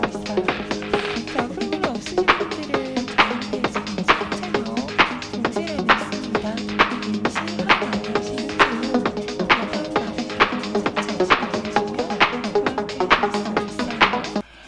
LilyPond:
<<
  \new Staff \with { instrumentName = "Synth arpeggio sound" } { \clef bass \time 4/4 \key gis \minor \tempo 4 = 133 r16 gis16 r16 fis16 r16 gis16 gis16 r16 gis'16 r16 ais16 r16 gis'16 fis16 ais16 dis'16 | r16 gis16 r16 fis16 r16 gis16 gis16 r16 gis'16 r16 b16 r16 gis16 b16 r16 gis16 | r16 gis16 r16 fis16 r16 gis16 gis16 r16 gis'16 r16 b16 r16 gis16 b16 r16 gis16 | r16 gis16 r16 fis16 r16 gis16 gis16 r16 gis'16 r16 b16 r16 gis16 b16 r16 gis16 |
r16 gis16 r16 fis16 r16 gis16 gis16 r16 gis'16 r16 ais16 r16 gis16 ais16 ais16 b16 | r16 gis16 r16 fis16 r16 gis16 gis16 r16 gis'16 r16 b16 r16 gis16 b16 r16 gis16 | r16 gis16 r16 fis16 r16 gis16 gis16 r16 gis'16 r16 b16 r16 gis16 b16 r16 gis16 | r16 gis16 r16 fis16 r16 gis16 gis16 r16 gis'16 r16 b16 r16 gis16 b16 r16 gis16 | }
  \new Staff \with { instrumentName = "Synth drone" } { \clef bass \time 4/4 \key gis \minor gis,1 | gis,1~ | gis,1~ | gis,1~ |
gis,1~ | gis,1~ | gis,1~ | gis,1 | }
  \new Staff \with { instrumentName = "Sub bass" } { \clef bass \time 4/4 \key gis \minor r16 gis,,16 gis,,16 gis,,16 r16 gis,,16 gis,,16 gis,,16 r16 gis,,16 gis,,16 gis,,16 r16 gis,,16 gis,,16 gis,,16 | r16 gis,,16 gis,,16 gis,,16 r16 gis,,16 gis,,16 gis,,16 r16 gis,,16 gis,,16 gis,,16 r16 gis,,16 gis,,16 gis,,16 | r16 gis,,16 gis,,16 gis,,16 r16 gis,,16 gis,,16 gis,,16 r16 gis,,16 gis,,16 gis,,16 r16 gis,,16 gis,,16 gis,,16 | r16 gis,,16 gis,,16 gis,,16 r16 gis,,16 gis,,16 gis,,16 r16 gis,,16 gis,,16 gis,,16 r16 gis,,16 gis,,16 gis,,16 |
r16 gis,,16 gis,,16 gis,,16 r16 gis,,16 gis,,16 gis,,16 r16 gis,,16 gis,,16 gis,,16 r16 gis,,16 gis,,16 gis,,16 | r16 gis,,16 gis,,16 gis,,16 r16 gis,,16 gis,,16 gis,,16 r16 gis,,16 gis,,16 gis,,16 r16 gis,,16 gis,,16 gis,,16 | r16 gis,,16 gis,,16 gis,,16 r16 gis,,16 gis,,16 gis,,16 r16 gis,,16 gis,,16 gis,,16 r16 gis,,16 gis,,16 gis,,16 | r16 gis,,16 gis,,16 gis,,16 r16 gis,,16 gis,,16 gis,,16 r16 gis,,16 gis,,16 gis,,16 r16 gis,,16 gis,,16 gis,,16 | }
  \new DrumStaff \with { instrumentName = "Drums" } \drummode { \time 4/4 <hh bd>8 <hh hho>16 hh16 <hh bd sn>16 sn16 <hh hho bd>16 sn16 <hh bd sn>32 <hh sn>32 <hh sn>32 <hh sn>32 <hh hho>16 <hho sn>16 <hh bd>8 <hh hho>16 hh16 | <hh bd>16 hh16 <hh hho>16 hh16 <hc hh bd sn>16 hh16 <hh hho>16 hh16 <hh hho bd>16 hh16 <hh hho>16 <hh sn>16 <hc hh hho bd sn>16 <hh sn>16 <hh hho>16 hh16 | <hh bd>16 <hc hh>16 <hh hho>16 hh16 <hc hh bd sn>16 <hh sn>16 <hh hho bd>16 <hh sn>16 <hh bd>16 hh16 <hh hho>16 <hho sn>16 <hc hh bd sn>16 hh16 <hh hho>16 hh16 | <hh bd>16 hh16 <hh hho>16 hh16 <hc hh bd sn>16 hh16 <hh hho>16 hh16 <hh hho bd>16 hh16 <hh hho>16 <hh sn>16 <hc hh hho bd sn>16 <hh sn>16 <hh hho>16 hh16 |
<hh bd>16 <hc hh>16 <hh hho>16 hh16 <hc hh bd sn>16 <hh sn>16 <hh hho bd>16 <hh sn>16 <hh bd>16 hh16 <hh hho>16 <hho sn>16 <hc hh bd sn>16 hh16 <hh hho>16 hh16 | <hh bd toml>16 hh16 <hh hho>16 <hh toml>16 <hc hh bd sn>16 hh16 <hh hho toml>16 hh16 <hh hho bd>16 <hh toml>16 <hh hho>16 <hh sn>16 <hc hh hho bd sn toml>16 <hh sn>16 <hh hho>16 <hh toml>16 | <hh bd>16 <hc hh>16 <hh hho toml>16 hh16 <hc hh bd sn>16 <hh sn toml>16 <hh hho bd>16 <hh sn>16 <hh bd toml>16 hh16 <hh hho>16 <hho sn toml>16 <hc hh bd sn>16 hh16 <hh hho toml>16 hh16 | <hh bd>16 <hh toml>16 <hh hho>16 hh16 <hc hh bd sn toml>16 hh16 <hh hho>16 <hh toml>16 <hh hho bd>16 hh16 <hh hho toml>16 <hh sn>16 <hc hh hho bd sn>16 <hh sn toml>16 <hh hho>16 hh16 | }
>>